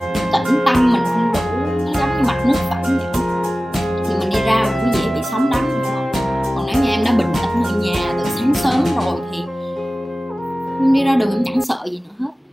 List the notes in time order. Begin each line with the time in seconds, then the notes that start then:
Already playing: F1 F2 C3 F3 G#3 C4 F4 G#4 C5 F5 G#5
0.01 shaker
0.14 G#2 F3 G#3 F4 G#4 C6, kick, snare, shaker
0.44 G#3 C4 F4 G#4 C5 F6, shaker
0.48 F3
0.74 C3 F3 G#3 C4 F4 G#4 A#4 C5 C6, kick, shaker
0.90 shaker
1.04 G#3 C4 F4 C5 G#5, shaker
1.33 F2 F3 G#3 C4 F4 G#4 C5 F5, kick, snare, shaker
1.63 G#3 C4 F4 G#4 C5 G#5
1.68 F3 G#3
1.79 shaker
1.94 F1 C2 F2 C3 F3 G#3 C4 F4 G#4 C5 F5, kick, shaker
2.24 G#3 C5 G#5, shaker
2.39 shaker
2.53 F2 F3 G#3 C4 F4 C5 C6, kick, snare, shaker
2.57 G#4
2.83 G#3 C4 F4 G#4 C5 F6, shaker
2.88 F3
2.99 shaker
3.13 C3 F3 G#3 C4 F4 G#4 A#4 C5 C6, kick, shaker
3.29 shaker
3.44 G#3 C4 F4 A#4 G#5, shaker
3.72 F2 F3 G#3 C4 F4 G#4 C5 F5, kick, snare, shaker
4.02 F3 G#3 C4 F4 G4 G#4 G#5, shaker
4.20 shaker
4.31 C2 C3 G3 C4 E4 G4 C5 E5, kick, shaker
4.63 G3 C4 E4 C5 E5 G5, shaker
4.79 shaker
4.91 E2 G3 C4 E4 G4 C6, kick, snare, shaker
4.95 C5
5.22 G3 C4 E4 G4 C5 E5 E6, shaker
5.27 C4
5.38 shaker
5.53 G2 C3 G3 C4 E4 G4 C5 C6, kick, shaker
5.69 shaker
5.83 G3 C4 G5, shaker
6.13 C2 G3 C4 E4 G4 A#4 C5 E5, kick, snare, shaker
6.43 G3 C4 E4 G4 C5 G5, shaker
6.59 shaker
6.73 F1 F2 C3 F3 G#3 C4 F4 G#4 C5 F5, kick, shaker
6.89 shaker
7.04 G#3 C4 F4 C5 G#5, shaker
7.19 shaker
7.33 F2 F3 G#3 C4 F4 G#4 A#4 C5 C6, kick, snare, shaker
7.49 shaker
7.63 F3 G#3 C4 F4 G#4 C5 F6, shaker
7.79 shaker
7.93 C3 F3 G#3 C4 F4 G#4 C5 C6, kick, snare, shaker
7.97 C4 G#4
8.09 shaker
8.24 G#2 G#3 C4 F4 C5 G#5, snare, shaker
8.39 shaker
8.54 G2 F3 G#3 C4 F4 C5 F5, kick, snare, shaker
8.59 G#4
8.69 snare, shaker
8.84 F2 F3 G#3 C4 F4 G#4 C5 G#5, snare, shaker
8.99 snare
9.14 F2 F3 C4 G#4
9.45 C4 C5
9.76 F3 G#4
10.06 C5
10.30 G#4
10.38 C3 A#4
10.67 C4
10.98 F3 G#4
11.27 C4
11.56 F2 G#4